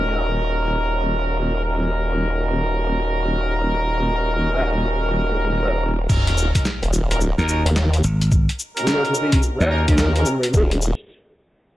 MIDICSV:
0, 0, Header, 1, 6, 480
1, 0, Start_track
1, 0, Key_signature, -6, "minor"
1, 0, Tempo, 555556
1, 1424, Time_signature, 4, 2, 24, 8
1, 9463, End_track
2, 0, Start_track
2, 0, Title_t, "Horn section"
2, 0, Program_c, 0, 61
2, 0, Note_on_c, 0, 61, 76
2, 0, Note_on_c, 0, 63, 73
2, 0, Note_on_c, 0, 66, 73
2, 0, Note_on_c, 0, 70, 88
2, 1404, Note_off_c, 0, 61, 0
2, 1404, Note_off_c, 0, 63, 0
2, 1404, Note_off_c, 0, 66, 0
2, 1404, Note_off_c, 0, 70, 0
2, 1422, Note_on_c, 0, 61, 77
2, 1423, Note_on_c, 0, 66, 78
2, 1424, Note_on_c, 0, 63, 72
2, 1424, Note_on_c, 0, 70, 91
2, 5118, Note_off_c, 0, 61, 0
2, 5118, Note_off_c, 0, 63, 0
2, 5118, Note_off_c, 0, 66, 0
2, 5118, Note_off_c, 0, 70, 0
2, 5265, Note_on_c, 0, 63, 93
2, 5267, Note_on_c, 0, 61, 100
2, 5267, Note_on_c, 0, 66, 93
2, 5267, Note_on_c, 0, 70, 113
2, 5596, Note_off_c, 0, 63, 0
2, 5597, Note_off_c, 0, 61, 0
2, 5597, Note_off_c, 0, 66, 0
2, 5597, Note_off_c, 0, 70, 0
2, 5659, Note_on_c, 0, 61, 77
2, 5660, Note_on_c, 0, 63, 67
2, 5660, Note_on_c, 0, 66, 72
2, 5660, Note_on_c, 0, 70, 81
2, 5731, Note_off_c, 0, 61, 0
2, 5732, Note_off_c, 0, 63, 0
2, 5732, Note_off_c, 0, 66, 0
2, 5732, Note_off_c, 0, 70, 0
2, 6140, Note_on_c, 0, 61, 78
2, 6140, Note_on_c, 0, 63, 72
2, 6140, Note_on_c, 0, 66, 75
2, 6141, Note_on_c, 0, 70, 89
2, 6211, Note_off_c, 0, 61, 0
2, 6212, Note_off_c, 0, 63, 0
2, 6212, Note_off_c, 0, 66, 0
2, 6212, Note_off_c, 0, 70, 0
2, 6377, Note_on_c, 0, 63, 74
2, 6377, Note_on_c, 0, 70, 93
2, 6378, Note_on_c, 0, 61, 76
2, 6378, Note_on_c, 0, 66, 76
2, 6443, Note_off_c, 0, 61, 0
2, 6443, Note_off_c, 0, 63, 0
2, 6443, Note_off_c, 0, 70, 0
2, 6444, Note_off_c, 0, 66, 0
2, 6463, Note_on_c, 0, 66, 80
2, 6464, Note_on_c, 0, 61, 90
2, 6465, Note_on_c, 0, 63, 82
2, 6465, Note_on_c, 0, 70, 97
2, 6592, Note_off_c, 0, 61, 0
2, 6592, Note_off_c, 0, 66, 0
2, 6593, Note_off_c, 0, 63, 0
2, 6593, Note_off_c, 0, 70, 0
2, 7573, Note_on_c, 0, 61, 95
2, 7573, Note_on_c, 0, 63, 89
2, 7573, Note_on_c, 0, 70, 102
2, 7574, Note_on_c, 0, 66, 87
2, 8018, Note_off_c, 0, 61, 0
2, 8018, Note_off_c, 0, 63, 0
2, 8018, Note_off_c, 0, 66, 0
2, 8018, Note_off_c, 0, 70, 0
2, 8058, Note_on_c, 0, 61, 83
2, 8059, Note_on_c, 0, 63, 73
2, 8059, Note_on_c, 0, 70, 88
2, 8060, Note_on_c, 0, 66, 73
2, 8131, Note_off_c, 0, 61, 0
2, 8131, Note_off_c, 0, 63, 0
2, 8131, Note_off_c, 0, 70, 0
2, 8132, Note_off_c, 0, 66, 0
2, 8381, Note_on_c, 0, 63, 77
2, 8381, Note_on_c, 0, 66, 83
2, 8382, Note_on_c, 0, 61, 88
2, 8382, Note_on_c, 0, 70, 101
2, 8498, Note_off_c, 0, 63, 0
2, 8498, Note_off_c, 0, 66, 0
2, 8499, Note_off_c, 0, 61, 0
2, 8499, Note_off_c, 0, 70, 0
2, 8536, Note_on_c, 0, 61, 81
2, 8536, Note_on_c, 0, 63, 74
2, 8537, Note_on_c, 0, 66, 73
2, 8537, Note_on_c, 0, 70, 90
2, 8739, Note_off_c, 0, 61, 0
2, 8739, Note_off_c, 0, 63, 0
2, 8740, Note_off_c, 0, 66, 0
2, 8740, Note_off_c, 0, 70, 0
2, 8775, Note_on_c, 0, 70, 98
2, 8776, Note_on_c, 0, 63, 82
2, 8777, Note_on_c, 0, 61, 89
2, 8777, Note_on_c, 0, 66, 81
2, 8916, Note_off_c, 0, 70, 0
2, 8917, Note_off_c, 0, 61, 0
2, 8917, Note_off_c, 0, 63, 0
2, 8917, Note_off_c, 0, 66, 0
2, 9463, End_track
3, 0, Start_track
3, 0, Title_t, "Slap bass"
3, 0, Program_c, 1, 36
3, 6377, Note_on_c, 1, 39, 91
3, 6592, Note_off_c, 1, 39, 0
3, 6946, Note_on_c, 1, 32, 100
3, 7313, Note_off_c, 1, 32, 0
3, 8296, Note_on_c, 1, 39, 98
3, 8512, Note_off_c, 1, 39, 0
3, 9463, End_track
4, 0, Start_track
4, 0, Title_t, "Wobble bass"
4, 0, Program_c, 2, 39
4, 0, Note_on_c, 2, 27, 87
4, 5246, Note_off_c, 2, 27, 0
4, 5263, Note_on_c, 2, 27, 97
4, 5632, Note_off_c, 2, 27, 0
4, 5896, Note_on_c, 2, 27, 97
4, 6216, Note_off_c, 2, 27, 0
4, 6216, Note_on_c, 2, 26, 97
4, 6352, Note_off_c, 2, 26, 0
4, 6613, Note_on_c, 2, 39, 101
4, 6928, Note_off_c, 2, 39, 0
4, 8538, Note_on_c, 2, 39, 97
4, 8851, Note_off_c, 2, 39, 0
4, 9103, Note_on_c, 2, 27, 101
4, 9463, Note_off_c, 2, 27, 0
4, 9463, End_track
5, 0, Start_track
5, 0, Title_t, "Sub drop"
5, 0, Program_c, 3, 103
5, 5263, Note_on_c, 3, 60, 75
5, 7183, Note_off_c, 3, 60, 0
5, 9463, End_track
6, 0, Start_track
6, 0, Title_t, "Drums"
6, 5265, Note_on_c, 9, 36, 122
6, 5267, Note_on_c, 9, 49, 105
6, 5267, Note_on_c, 9, 82, 42
6, 5352, Note_off_c, 9, 36, 0
6, 5354, Note_off_c, 9, 49, 0
6, 5354, Note_off_c, 9, 82, 0
6, 5420, Note_on_c, 9, 42, 57
6, 5420, Note_on_c, 9, 82, 22
6, 5507, Note_off_c, 9, 42, 0
6, 5507, Note_off_c, 9, 82, 0
6, 5509, Note_on_c, 9, 82, 75
6, 5595, Note_off_c, 9, 82, 0
6, 5659, Note_on_c, 9, 36, 105
6, 5661, Note_on_c, 9, 42, 66
6, 5661, Note_on_c, 9, 82, 32
6, 5745, Note_off_c, 9, 36, 0
6, 5747, Note_off_c, 9, 82, 0
6, 5747, Note_on_c, 9, 38, 120
6, 5747, Note_on_c, 9, 82, 40
6, 5748, Note_off_c, 9, 42, 0
6, 5834, Note_off_c, 9, 38, 0
6, 5834, Note_off_c, 9, 82, 0
6, 5899, Note_on_c, 9, 42, 38
6, 5899, Note_on_c, 9, 82, 21
6, 5985, Note_off_c, 9, 42, 0
6, 5985, Note_off_c, 9, 82, 0
6, 5989, Note_on_c, 9, 82, 74
6, 6075, Note_off_c, 9, 82, 0
6, 6143, Note_on_c, 9, 37, 39
6, 6143, Note_on_c, 9, 42, 69
6, 6143, Note_on_c, 9, 82, 31
6, 6229, Note_off_c, 9, 82, 0
6, 6229, Note_on_c, 9, 82, 42
6, 6230, Note_off_c, 9, 37, 0
6, 6230, Note_off_c, 9, 42, 0
6, 6315, Note_off_c, 9, 82, 0
6, 6381, Note_on_c, 9, 82, 21
6, 6467, Note_off_c, 9, 82, 0
6, 6467, Note_on_c, 9, 82, 73
6, 6553, Note_off_c, 9, 82, 0
6, 6620, Note_on_c, 9, 42, 67
6, 6620, Note_on_c, 9, 82, 31
6, 6705, Note_off_c, 9, 82, 0
6, 6705, Note_on_c, 9, 38, 118
6, 6705, Note_on_c, 9, 82, 42
6, 6706, Note_off_c, 9, 42, 0
6, 6791, Note_off_c, 9, 38, 0
6, 6791, Note_off_c, 9, 82, 0
6, 6856, Note_on_c, 9, 42, 54
6, 6856, Note_on_c, 9, 82, 21
6, 6942, Note_off_c, 9, 42, 0
6, 6942, Note_off_c, 9, 82, 0
6, 6943, Note_on_c, 9, 82, 77
6, 7029, Note_off_c, 9, 82, 0
6, 7097, Note_on_c, 9, 42, 69
6, 7097, Note_on_c, 9, 82, 32
6, 7183, Note_off_c, 9, 82, 0
6, 7183, Note_on_c, 9, 82, 41
6, 7184, Note_off_c, 9, 42, 0
6, 7185, Note_on_c, 9, 36, 124
6, 7270, Note_off_c, 9, 82, 0
6, 7271, Note_off_c, 9, 36, 0
6, 7337, Note_on_c, 9, 42, 57
6, 7337, Note_on_c, 9, 82, 22
6, 7424, Note_off_c, 9, 42, 0
6, 7424, Note_off_c, 9, 82, 0
6, 7424, Note_on_c, 9, 82, 69
6, 7511, Note_off_c, 9, 82, 0
6, 7577, Note_on_c, 9, 42, 70
6, 7577, Note_on_c, 9, 82, 30
6, 7663, Note_off_c, 9, 42, 0
6, 7663, Note_off_c, 9, 82, 0
6, 7664, Note_on_c, 9, 38, 123
6, 7664, Note_on_c, 9, 82, 42
6, 7750, Note_off_c, 9, 38, 0
6, 7750, Note_off_c, 9, 82, 0
6, 7817, Note_on_c, 9, 42, 41
6, 7817, Note_on_c, 9, 82, 21
6, 7900, Note_off_c, 9, 82, 0
6, 7900, Note_on_c, 9, 82, 68
6, 7903, Note_off_c, 9, 42, 0
6, 7987, Note_off_c, 9, 82, 0
6, 8055, Note_on_c, 9, 37, 36
6, 8055, Note_on_c, 9, 42, 68
6, 8055, Note_on_c, 9, 82, 31
6, 8057, Note_on_c, 9, 36, 102
6, 8141, Note_off_c, 9, 37, 0
6, 8141, Note_off_c, 9, 42, 0
6, 8141, Note_off_c, 9, 82, 0
6, 8144, Note_off_c, 9, 36, 0
6, 8144, Note_on_c, 9, 82, 39
6, 8230, Note_off_c, 9, 82, 0
6, 8300, Note_on_c, 9, 82, 21
6, 8386, Note_off_c, 9, 82, 0
6, 8536, Note_on_c, 9, 42, 69
6, 8536, Note_on_c, 9, 82, 30
6, 8538, Note_on_c, 9, 36, 113
6, 8622, Note_off_c, 9, 82, 0
6, 8622, Note_on_c, 9, 37, 54
6, 8622, Note_on_c, 9, 38, 120
6, 8622, Note_on_c, 9, 82, 42
6, 8623, Note_off_c, 9, 42, 0
6, 8624, Note_off_c, 9, 36, 0
6, 8708, Note_off_c, 9, 37, 0
6, 8708, Note_off_c, 9, 38, 0
6, 8708, Note_off_c, 9, 82, 0
6, 8775, Note_on_c, 9, 42, 55
6, 8775, Note_on_c, 9, 82, 20
6, 8861, Note_off_c, 9, 42, 0
6, 8861, Note_off_c, 9, 82, 0
6, 8861, Note_on_c, 9, 82, 72
6, 8947, Note_off_c, 9, 82, 0
6, 9014, Note_on_c, 9, 42, 70
6, 9014, Note_on_c, 9, 82, 31
6, 9101, Note_off_c, 9, 42, 0
6, 9101, Note_off_c, 9, 82, 0
6, 9103, Note_on_c, 9, 82, 41
6, 9104, Note_on_c, 9, 36, 127
6, 9190, Note_off_c, 9, 82, 0
6, 9191, Note_off_c, 9, 36, 0
6, 9257, Note_on_c, 9, 42, 55
6, 9257, Note_on_c, 9, 82, 22
6, 9343, Note_off_c, 9, 42, 0
6, 9343, Note_off_c, 9, 82, 0
6, 9345, Note_on_c, 9, 82, 68
6, 9432, Note_off_c, 9, 82, 0
6, 9463, End_track
0, 0, End_of_file